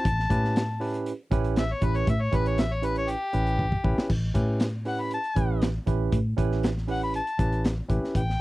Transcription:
0.00 1.03 A5 loud
0.05 0.25 A1 loud
0.05 kick loud
0.05 closed hi-hat medium
0.19 snare soft
0.30 1.12 A2 medium
0.30 0.61 C#4 medium
0.30 0.61 E4 medium
0.30 0.61 G4 medium
0.30 0.62 B4 loud
0.30 kick medium
0.30 closed hi-hat medium
0.44 snare soft
0.56 snare loud
0.56 closed hi-hat medium
0.80 1.12 C#4 medium
0.80 1.12 E4 medium
0.80 1.12 G4 medium
0.80 1.12 B4 medium
0.80 open hi-hat medium
0.94 closed hi-hat soft
1.06 closed hi-hat medium
1.31 1.72 A1 loud
1.31 1.62 C#4 loud
1.31 1.63 E4 medium
1.31 1.63 G4 medium
1.31 1.63 B4 loud
1.31 kick medium
1.31 closed hi-hat medium
1.44 closed hi-hat soft
1.56 1.74 E5 loud
1.56 snare loud
1.56 closed hi-hat medium
1.72 1.86 C#5 medium
1.81 2.02 A1 medium
1.81 2.13 C#4 medium
1.81 2.13 E4 medium
1.81 2.13 G4 medium
1.81 2.13 B4 medium
1.81 1.98 B4 loud
1.81 kick medium
1.81 closed hi-hat medium
1.95 2.07 C#5 loud
1.95 closed hi-hat soft
2.07 2.28 A2 loud
2.07 2.23 E5 medium
2.07 kick loud
2.07 closed hi-hat medium
2.22 2.37 C#5 loud
2.32 3.14 A1 medium
2.32 2.63 C#4 medium
2.32 2.63 E4 medium
2.32 2.64 G4 medium
2.32 2.64 B4 medium
2.32 2.49 B4 loud
2.32 kick medium
2.32 closed hi-hat medium
2.46 2.62 C#5 medium
2.46 closed hi-hat soft
2.58 2.75 E5 medium
2.58 snare loud
2.58 closed hi-hat medium
2.73 2.87 C#5 medium
2.82 3.14 C#4 medium
2.82 3.14 E4 medium
2.82 3.14 G4 medium
2.82 3.14 B4 medium
2.82 2.97 B4 medium
2.82 closed hi-hat medium
2.95 3.12 C#5 loud
2.95 closed hi-hat soft
3.08 4.08 G4 loud
3.08 closed hi-hat medium
3.33 3.75 A1 medium
3.33 3.65 C#4 medium
3.33 3.65 E4 medium
3.33 3.65 G4 medium
3.33 3.65 B4 medium
3.33 closed hi-hat medium
3.46 closed hi-hat soft
3.59 kick medium
3.72 kick medium
3.84 3.95 A1 loud
3.84 4.10 C#4 medium
3.84 4.10 E4 medium
3.84 4.10 G4 medium
3.84 4.10 B4 medium
3.84 kick medium
3.98 muted fingered electric bass stroke soft
3.98 snare medium
4.10 4.30 A1 medium
4.10 kick loud
4.10 crash loud
4.34 5.17 A2 medium
4.34 4.66 C#4 medium
4.34 4.66 E4 medium
4.34 4.66 G4 medium
4.34 4.67 B4 loud
4.34 kick medium
4.34 closed hi-hat medium
4.60 snare loud
4.60 closed hi-hat medium
4.85 5.17 C#4 medium
4.85 5.17 E4 medium
4.85 5.17 G4 medium
4.85 5.17 B4 medium
4.85 5.02 F#5 medium
4.85 open hi-hat medium
5.01 5.11 B5 medium
5.11 5.62 A5 loud
5.11 closed hi-hat medium
5.24 closed hi-hat soft
5.36 5.77 A1 medium
5.36 5.67 C#4 medium
5.36 5.67 E4 medium
5.36 5.68 G4 medium
5.36 5.68 B4 medium
5.36 kick medium
5.36 closed hi-hat medium
5.62 snare loud
5.62 closed hi-hat medium
5.86 6.08 A1 medium
5.86 6.18 C#4 medium
5.86 6.18 E4 medium
5.86 6.18 G4 medium
5.86 6.19 B4 medium
5.86 kick medium
5.86 closed hi-hat medium
6.12 6.33 A2 medium
6.12 kick loud
6.12 closed hi-hat medium
6.37 7.19 A1 medium
6.37 6.69 C#4 medium
6.37 6.69 E4 medium
6.37 6.69 G4 medium
6.37 6.69 B4 loud
6.37 kick medium
6.37 closed hi-hat medium
6.52 snare soft
6.63 snare loud
6.63 closed hi-hat medium
6.77 snare soft
6.88 7.19 C#4 medium
6.88 7.19 E4 medium
6.88 7.20 G4 medium
6.88 7.20 B4 medium
6.88 7.02 F#5 loud
6.88 open hi-hat medium
7.04 7.14 B5 medium
7.14 7.64 A5 loud
7.14 closed hi-hat medium
7.27 closed hi-hat soft
7.39 7.80 A1 medium
7.39 7.70 C#4 medium
7.39 7.70 E4 medium
7.39 7.71 G4 medium
7.39 7.71 B4 medium
7.39 kick medium
7.39 closed hi-hat medium
7.52 closed hi-hat soft
7.65 snare loud
7.65 closed hi-hat medium
7.89 8.00 A1 loud
7.89 8.20 C#4 medium
7.89 8.21 E4 medium
7.89 8.21 G4 medium
7.89 8.21 B4 medium
7.89 kick medium
7.89 closed hi-hat medium
8.04 snare soft
8.15 8.36 A1 medium
8.15 8.40 G5 loud
8.15 kick loud
8.15 closed hi-hat medium
8.30 snare soft

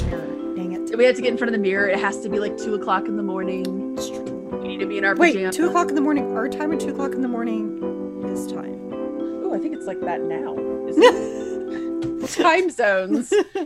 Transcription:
0.11 1.18 A3 medium
0.11 1.18 C4 medium
0.11 0.40 D4 medium
0.11 1.18 E4 medium
0.11 1.19 G4 medium
0.11 1.19 C5 medium
0.39 0.96 E4 medium
0.95 1.23 F#4 medium
1.21 1.73 A3 medium
1.21 1.73 C4 medium
1.21 1.73 E4 medium
1.21 1.74 G4 medium
1.21 2.35 G4 medium
1.21 1.74 C5 medium
1.76 2.28 A3 medium
1.76 2.28 C4 medium
1.76 2.29 E4 medium
1.76 2.29 G4 medium
1.76 2.29 C5 medium
2.31 3.38 A3 medium
2.31 3.38 C4 medium
2.31 3.39 E4 medium
2.31 3.39 G4 medium
2.31 2.60 A4 loud
2.31 3.39 C5 medium
2.60 2.72 F#4 medium
2.88 3.44 E4 medium
3.41 3.93 A3 medium
3.41 3.94 C4 medium
3.41 4.21 C4 medium
3.41 3.94 E4 medium
3.41 3.94 G4 medium
3.41 3.94 C5 medium
3.97 4.49 A3 medium
3.97 4.49 C4 medium
3.97 4.49 E4 medium
3.97 4.49 G4 medium
3.97 4.49 C5 medium
4.51 5.59 G3 medium
4.51 5.59 B3 medium
4.51 4.80 D4 medium
4.51 5.59 D4 medium
4.51 5.59 F#4 medium
4.51 5.59 B4 medium
4.79 5.31 E4 medium
5.35 5.63 F#4 medium
5.62 6.14 G3 medium
5.62 6.14 B3 medium
5.62 6.14 D4 medium
5.62 6.75 G4 medium
5.62 6.14 B4 medium
5.62 6.14 F#5 medium
6.17 6.69 G3 medium
6.17 6.69 B3 medium
6.17 6.69 D4 medium
6.17 6.69 B4 medium
6.17 6.69 F#5 medium
6.71 7.79 G3 medium
6.71 7.79 B3 medium
6.71 7.79 D4 medium
6.71 7.79 F#4 medium
6.71 7.00 A4 loud
6.71 7.80 B4 medium
6.99 7.28 F#4 medium
7.27 7.84 E4 medium
7.82 8.21 G3 medium
7.82 8.21 B3 medium
7.82 8.61 D4 medium
7.82 8.21 D4 medium
7.82 8.21 F#4 medium
7.82 8.21 B4 medium
8.22 8.88 G3 medium
8.22 8.89 B3 medium
8.22 8.89 D4 medium
8.22 8.89 F#4 medium
8.22 8.89 B4 medium
8.91 9.98 A3 medium
8.91 9.99 C4 medium
8.91 9.20 D4 medium
8.91 9.99 E4 medium
8.91 9.99 G4 medium
8.91 9.99 C5 medium
9.20 9.71 E4 medium
9.75 10.03 F#4 medium
10.02 10.54 A3 medium
10.02 10.54 C4 medium
10.02 10.54 E4 medium
10.02 11.16 G4 medium
10.02 10.54 G4 medium
10.02 10.54 C5 medium
10.57 11.09 A3 medium
10.57 11.09 C4 medium
10.57 11.09 E4 medium
10.57 11.09 G4 medium
10.57 11.09 C5 medium
11.12 12.19 A3 medium
11.12 12.19 C4 medium
11.12 12.19 E4 medium
11.12 12.20 G4 medium
11.12 11.41 A4 loud
11.12 12.20 C5 medium
11.40 11.66 F#4 medium
11.68 12.24 E4 medium
12.22 12.27 A3 medium
12.22 12.27 C4 medium
12.22 12.27 E4 medium
12.22 12.27 G4 medium
12.22 12.27 C5 medium

